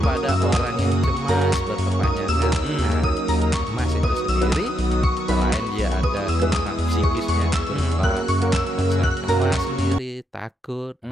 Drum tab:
HH |-xox-xox-xox-xox|-xox-xox-xox-xox|-xox-xox-xox-xox|-xox-xox-xox-xox|
CP |----x-------x---|----x-------x---|----x-------x---|----x-------x---|
SD |----o-------o---|----o-------o---|----o-------o---|----o-------o---|
BD |o---o---o---o---|o---o---o---o---|o---o---o---o---|o---o---o---o---|

HH |-xox-xox-xox-xox|
CP |----x-------x---|
SD |----o-------o---|
BD |o---o---o---o---|